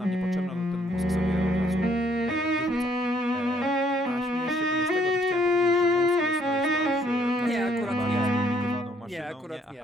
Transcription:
0.05 F#3
0.52 F3
0.92 D#2 F#3
1.82 A#3
2.29 D#4
2.73 B3
3.62 C#4
4.05 B3
4.48 D#4
4.90 F#4
5.33 F4
6.19 D#4
6.43 C#4
6.64 D#4
6.85 C#4
7.05 B3
7.46 A#3
7.88 G#2 B3

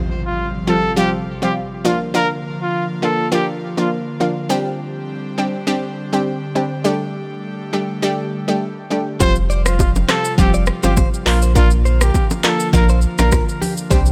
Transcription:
Already playing: C3 F3 G3 C4 F4, impact
0.26 F4
0.67 F3 G3 C4 F4 A4
0.96 F3 G3 C4 F4 G4
1.42 F3 G3 C4 F4 G4
1.85 D3 F3 A#3 D4 F4
2.14 F3 A#3 D4 F4 A#4
2.62 F4
3.02 F3 A#3 D4 F4 A4
3.32 F3 A#3 D4 F4 G4
3.77 F3 A#3 D4 F4
4.20 F3 A#3 D4 F4
4.49 G3 C4 D4 G4
5.38 G3 C4 D4 G4
5.67 G3 C4 D4 G4
6.13 G3 C4 D4 G4
6.55 G3 C4 D4 G4
6.84 G3 A3 D4 G4
7.73 G3 A3 D4 G4
8.02 G3 A3 D4 G4
8.48 G3 A3 D4 G4
8.90 G3 A3 D4 G4
9.20 F1 C3 F3 G3 C4 F4 C5, kick, low conga, shaker
9.35 shaker
9.50 D5, shaker
9.66 F4 C5, cross-stick, shaker
9.79 kick, high bongo, shaker
9.96 low bongo, shaker
10.08 F3 G3 C4 F4 A4 C5, cross-stick, clap, low bongo, shaker
10.25 shaker
10.38 F1 F3 G3 C4 F4 G4, kick, low conga, shaker
10.54 D5, shaker
10.66 cross-stick, shaker
10.83 G1 F3 G3 C4 F4 G4 C5, low bongo, shaker
10.97 C5, kick, high bongo, shaker
11.14 shaker
11.26 A#1 D3 F3 A#3 D4 F4 A#4, cross-stick, clap, open hi-hat, low conga, shaker
11.42 C5, shaker
11.55 F3 A#3 D4 F4 A#4, kick, low conga, shaker
11.71 shaker
11.85 C5, shaker
12.01 G4 A#4, cross-stick, shaker
12.14 kick, high bongo, shaker
12.30 low bongo, shaker
12.44 F3 A#3 D4 F4 A4 A#4, clap, low bongo, shaker
12.60 shaker
12.73 A#1 F3 A#3 D4 F4 A#4, kick, low conga, shaker
12.89 C5, shaker
13.01 shaker
13.18 A#1 F3 A#3 D4 F4 A#4, cross-stick, low bongo, shaker
13.32 A#4, kick, cross-stick, high bongo, shaker
13.49 shaker
13.62 G4, open hi-hat, low conga, shaker
13.77 shaker
13.90 C2 G3 C4 D4 G4 C5, kick, low conga, shaker
14.06 shaker

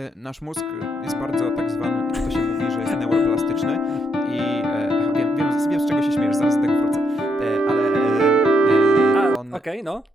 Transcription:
0.56 E4
0.81 C4
1.07 D4
1.33 E4
1.58 E4
1.83 C4
2.35 E4
2.60 C4
2.86 D4
3.11 E4
3.37 E4
3.62 C4
4.13 D4
4.38 C4
4.64 D4
4.90 E4
5.15 E4
5.40 D4
5.91 D4
6.16 C4
6.42 D4
6.68 E4
6.93 E4
7.18 D4 G4
7.69 E4
7.95 C4
8.19 D4 A4
8.44 E4 G4
8.70 E4
8.96 C4
9.21 G4

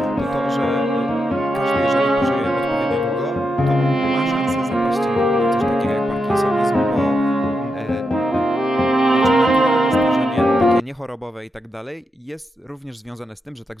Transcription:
Already playing: C#3 G#3 C4 D#4 F4
0.17 A#3 C#4 C5
0.63 A#4
0.87 C#4
1.09 C#4 D#4
1.31 C#3 G#3 C#4 F4
1.55 G4
1.76 F4 G#4
2.00 G#4
2.21 C4 G4
2.44 A#3 C#4 F4 C5
2.68 D#4
2.90 C#4 A#4
3.13 F4
3.36 C#4
3.58 C#3 G#3 C4 F4
4.03 G#4
4.48 C4
4.71 A#3 C#4 F4 C5
4.96 G#4
5.16 G4 A#4
5.39 F4
5.61 C#4 G#4
5.84 G#3 C#4 F4
6.29 G4 G#4
6.51 F4
6.74 C4 D#4
6.95 G#3 C#4
7.44 G#4
7.89 C4
8.10 C3 A#3 C4 D#4
8.33 D#4 F4
8.57 G4
8.79 C4
9.23 C4 A#4
9.46 D#4 C5
9.68 A#4
9.91 C4 D#4
10.37 G2 F3 A#3 C#4 G4
10.61 F4

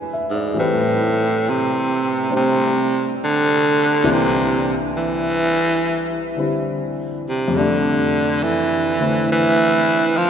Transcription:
Already playing: E2 E3 G#3 D4 B4 G#5 B5
0.13 E5
0.30 G#2
0.35 D5
0.54 A2 E3 G3 C4
0.59 A2 B4
1.50 C3
2.29 G3 A3 D4 C5
2.36 C3
3.24 D3
4.03 C2 C3 E3 A#3 D4
4.12 C3
4.97 E3
6.36 D3 G3 C4 E4
7.29 C3
7.48 F2 C3
7.54 D3 G3 A3
7.59 D4
8.43 E3
8.99 D3 A3 C4 E4
9.32 E3
10.17 F3

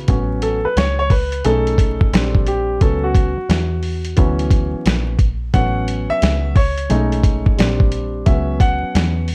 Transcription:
0.08 A1 F#3 B3 C#4, kick, closed hi-hat
0.42 A4, closed hi-hat
0.65 B4, muted picked electric bass stroke
0.77 C#2 C#5, snare, closed hi-hat
0.99 C#5
1.10 B4, kick, open hi-hat
1.32 closed hi-hat
1.44 B1 A3 C#4 D#4 G#4 A4, closed hi-hat
1.67 closed hi-hat
1.78 kick, closed hi-hat
2.01 muted picked electric bass stroke, kick
2.13 A#1 G3 C4 D4, snare, closed hi-hat
2.35 kick
2.47 G4, closed hi-hat
2.80 C#2 F#3 B3 C#4 A4, kick, closed hi-hat
3.04 F#4
3.15 kick, closed hi-hat
3.37 muted picked electric bass stroke
3.49 E2, snare, closed hi-hat
3.83 open hi-hat
4.05 closed hi-hat
4.17 D2 E3 F#3 B3 C#4, kick, closed hi-hat
4.39 closed hi-hat
4.51 kick, closed hi-hat
4.74 muted picked electric bass stroke
4.86 A#1, snare, closed hi-hat
5.19 kick, closed hi-hat
5.53 A1 F#3 B3 C#4 F#5, kick, closed hi-hat
5.88 closed hi-hat
6.10 E5, muted picked electric bass stroke
6.22 C#2, snare, closed hi-hat
6.56 C#5, kick, open hi-hat
6.78 closed hi-hat
6.89 B1 G#3 A3 C#4 D#4, closed hi-hat
7.12 closed hi-hat
7.23 kick, closed hi-hat
7.46 kick
7.57 A#1 G3 C4 D4, snare, closed hi-hat
7.80 kick
7.92 closed hi-hat
8.26 C#2 F#3 B3 C#4 E5, kick, closed hi-hat
8.60 F#5, kick, closed hi-hat
8.83 muted picked electric bass stroke
8.95 E2, snare, closed hi-hat
9.28 open hi-hat

